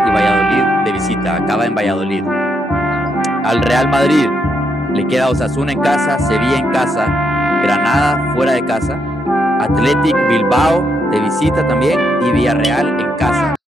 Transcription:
Already playing: G4
0.07 B1
0.51 D3 G3 E4 F#4
0.95 B1
1.38 D3 G3 E4 F#4
1.83 G2 G3
2.26 G3 C4 D4 F4
2.69 D2 F4
3.13 G3 C4 F4 G4
3.43 F4
3.58 D2
4.01 G3 C4 F4
4.44 D2
4.88 G3 C4 F4
5.32 D2
5.74 G3 C4 D4 F4
6.19 D2 F4
6.63 G3 C4 E4 F4
6.95 F4
7.07 D2
7.50 G3 C4 F4
7.93 D2
8.37 G3 C4 F4
8.82 D2
9.25 G3 C4 F4 G4
9.69 D2 D3 B4
10.11 G3 C4 F4 C5
10.43 B4
10.57 D2 D3
11.00 G3 C4 F4 A4
11.44 D2 C5
11.89 G3 C4 F4 D5
12.21 C5
12.33 D2 D3
12.77 G3 C4 D4 F4
13.20 D2 F4

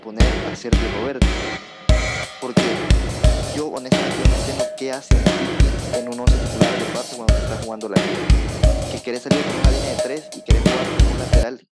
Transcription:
0.20 kick, snare
0.73 kick, snare
1.22 kick, snare, crash
1.89 kick, crash, cowbell
2.08 closed hi-hat
2.23 closed hi-hat
2.42 closed hi-hat
2.57 snare, tambourine, cowbell
2.76 closed hi-hat
2.90 kick, closed hi-hat
3.09 closed hi-hat
3.23 kick, closed hi-hat, cowbell
3.43 closed hi-hat
3.58 closed hi-hat
3.77 closed hi-hat
3.92 snare, tambourine, cowbell
4.11 closed hi-hat
4.25 kick, open hi-hat
4.44 closed hi-hat
4.59 closed hi-hat, cowbell
4.78 closed hi-hat
4.93 closed hi-hat
5.11 kick, closed hi-hat
5.26 snare, tambourine, cowbell
5.45 closed hi-hat
5.60 kick, closed hi-hat
5.79 closed hi-hat
5.93 closed hi-hat, cowbell
6.12 closed hi-hat
6.27 kick, closed hi-hat
6.46 closed hi-hat
6.61 snare, tambourine, cowbell
6.80 closed hi-hat
6.95 open hi-hat
7.13 closed hi-hat
7.29 kick, closed hi-hat, cowbell
7.47 closed hi-hat
7.62 closed hi-hat
7.81 closed hi-hat
7.96 snare, tambourine, cowbell
8.15 closed hi-hat
8.30 kick, closed hi-hat
8.49 closed hi-hat
8.63 kick, closed hi-hat, cowbell
8.82 closed hi-hat
8.97 closed hi-hat
9.16 closed hi-hat
9.31 snare, tambourine, cowbell
9.50 closed hi-hat
9.64 kick, open hi-hat
9.83 closed hi-hat
9.99 closed hi-hat, cowbell
10.17 closed hi-hat
10.32 closed hi-hat
10.51 kick, closed hi-hat
10.65 snare, tambourine, cowbell
10.85 closed hi-hat
11.00 kick, closed hi-hat
11.18 closed hi-hat
11.33 kick, closed hi-hat, cowbell

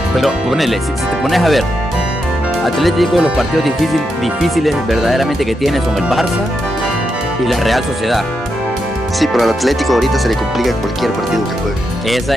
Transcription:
Already playing: G3 A#3 C4 E4 G4 A#4 E5
0.03 F2 C3 E3 G3 A#3 C4 E4 G4, hi-hat pedal
0.21 G3 A#3 C4 E4 G4 A#4 E5, ride
0.35 G2 C3 G3 A#3 E4, kick
0.63 C2 C3 G3 A#3 C4 F4 G4 A#4 F5, kick, hi-hat pedal, ride
0.67 A#3 E4
0.95 G1 G2 F3 B3 D4 F4 G4 B4 D5 G5, kick, ride
0.99 B3 D4
1.26 G#1 G2 F3 B3 D4 F4 G4 B4 D5 G5, kick, hi-hat pedal, ride
1.30 D4
1.48 snare, ride
1.57 A1 G2 D3 F3 A3 G4 D5 F5 G#5 A5, kick
1.61 F3 B3 D4, ride
1.89 B1 G2 D3 F3 B3 G4 D5 F5 B5, kick, hi-hat pedal, ride
1.94 D4
2.19 D2 C3 D3 F3 A3 F4 C5 D5 A5, kick, ride
2.24 C4 F4
2.38 F3 A3 C4 D4 F4 A4 C5 F5
2.53 F2 D3 A3 C4 F4, kick, hi-hat pedal, ride
2.69 B3 D4 F4 G4 B4 F5, snare, ride
2.73 F3
2.84 G2 F3 B3 D4
3.03 snare
3.13 G2 B2 F3 B3 D4 F4 G4 B4 D5 G5, snare, hi-hat pedal
3.18 D4
3.34 kick, crash
3.44 A#2 C3 E3 G3 A#3 C4 G4 C5 E5 A#5, kick
3.48 G3 A#3 E4
3.57 snare
3.68 snare
3.75 G2 A#2 C3 E3 G3 A3 A#3 G4 C5 E5 A5, kick, hi-hat pedal, ride
3.80 E4
3.98 ride
4.07 F2 C3 G3 A#3 E4 G4 A#4 C5 G5, kick, ride
4.12 E4
4.27 G3 A#3 C4 F4 G4 A#4 F5
4.40 E2 C3 G3 A#3 E4, kick, hi-hat pedal, ride
4.70 G2 F3 B3 D4 F4 G4 D5, kick, ride
4.90 B3 D4 F4 G4 B4 F5, kick, crash
5.02 F2 G2 F3 B3 D4, hi-hat pedal
5.22 F3 B3 D4 G4, ride
5.34 D2 G2 F3 B3 D4, kick, ride
5.64 C2 G2 F3 B3 D4 E4 G4 B4 E5, kick, hi-hat pedal, ride
5.84 ride
5.96 B1 G2 F3 B3 D4 F4 G4 B4 F5, kick, ride
6.15 snare
6.27 A1 G2 F3 B3 D4 F4 G4 B4 F5, kick, snare, hi-hat pedal, ride
6.46 A3 F4 B4 D5 A5, kick, ride
6.58 G1 G2 F3 B3 D4 F4 G4 B4, kick, ride
6.62 D5 G5
6.77 D3 F3 B3 G4 D5 B5, snare, ride
6.81 F5
6.89 A1 G2 F3 B3 D4, hi-hat pedal
7.08 D3 F3 B3 A4, muted upright bass stroke, ride
7.12 D5 F5 B5
7.20 B1 B2 F3 A3 B3 D4 A4, kick, ride
7.41 D3 F3 A3 F4 B4 D5 A5
7.51 C2 B2 D3 F3 A3 B3 D4, kick, hi-hat pedal, ride
7.56 A4 D5 F5 B5
7.71 B2 D3 E3 G#3 B3 D4 G#4, kick, ride
7.75 E4 B4 D5 G#5
7.83 E2 E3 B3 D4 G#4, kick, ride
8.14 B2 E3 B3 D4 F4 G#4, kick, hi-hat pedal, ride
8.18 D4 B4 F5
8.45 A2 G3 C4 E4 G4 A4 C5 G5, kick, ride
8.65 G3 C4 E4 A4
8.77 G2 A2 G3 C4 E4 G4 A4 C5 G5, kick, hi-hat pedal, ride
8.95 kick, ride
9.07 F2 A2 C3 E3 G3 A3 C4 E4 G4 C5 E5 A5, ride
9.27 G3 C4 E4 A4, muted upright bass stroke
9.39 E2 A2 G3 C4 E4 G4 A4 C5 G5, kick, hi-hat pedal, ride
9.58 ride
9.69 D2 C3 D3 F#3 A3 C4 F#4 C5 D5 A5, kick, ride
9.89 F#3 C4 D4 A4
10.01 C2 C3 D3 F#3 A3 C4 F#4 C5 D5 A5, kick, hi-hat pedal, ride
10.20 snare, ride
10.32 B1 D3 F#3 A3 B3 C4 F#4 A4 D5 F#5 B5, kick, ride
10.64 A1 D3 A3 C4 D4 E4 F#4 A4 C5 E5, kick, hi-hat pedal, ride
10.83 ride
10.95 G1 G2 F3 B3 D4 F4 G4 B4 F5, kick, ride
11.14 muted upright bass stroke, ride
11.26 E1 G2 F3 B3 D4 F4 G4 B4 F5, kick, hi-hat pedal, ride
11.45 C4 E4 F4 A4 E5, snare, ride
11.57 F1 G2 F3 B3 D4, kick, snare, ride
11.70 C#5
11.76 F3 B3 D4 F4 G4 D5, kick, crash
11.88 G1 G2 F3 B3 D4, hi-hat pedal
12.08 ride
12.19 A1 A2 G3 C4 E4, kick, ride

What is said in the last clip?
pero ponele, si, si te pones a ver, Atlético, los partidos difícil, difíciles verdaderamente que tiene son el Barça y la Real Sociedad. Sí, pero al Atlético ahorita se le complica cualquier partido que juegue. Esa,